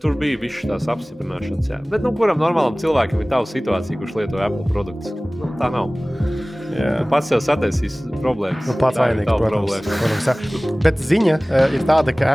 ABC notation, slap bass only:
X:1
M:4/4
L:1/16
Q:1/4=78
K:Dblyd
V:1 name="Slap bass" clef=bass
D,, z2 D,, z2 D, F,, D,2 D,, z4 F,, | F,, z2 F,, z2 F,,, A,,2 E,, z F,, z F,,,3 | D,, z2 D,, z2 D, F,, D,2 D,, z4 F,, | F,, z2 F,, z2 F,,, A,,2 E,, z F,, C,, E,,2 F,,, |]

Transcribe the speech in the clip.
tur bija visas tās apstiprināšanas. Jā. Bet, nu, kuram normālam cilvēkam ir tāda situācija, kurš lieto Apple produktus? Nu, tā nav. Jā. Tu pats jau sataisīsi problēmas. Nu, pats vainīgs, protams. protams jā. Bet ziņa uh, ir tāda, ka